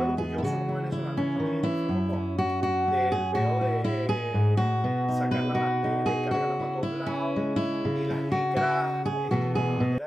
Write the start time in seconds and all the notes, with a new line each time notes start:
Already playing: E2 E3 G#3 B3 F#4
0.17 B3 G#4
0.38 E4
0.43 C#3 F#4
0.69 E4
0.92 E4
1.17 C#4
1.39 D#3
1.63 E3 E4
1.89 F#2
2.13 C#4
2.38 F#4
2.63 F#4
2.88 C#4
3.12 G#4
3.35 A2 F#4
3.61 E4
3.84 E4
4.09 G#4
4.34 G#2
4.57 A2 F#4
4.84 B2
5.08 D#4
5.31 B4
5.55 F#4
5.84 D#4
6.06 G#4
6.31 C#3 F#4
6.60 E4
6.83 E4
7.06 C#4
7.36 G#3
7.56 E4
7.85 C#3
8.10 C#4
8.32 F#4
8.57 F#4
9.05 G#4
9.31 B2 E3 A3 B3 F#4
9.55 G#4
9.80 B2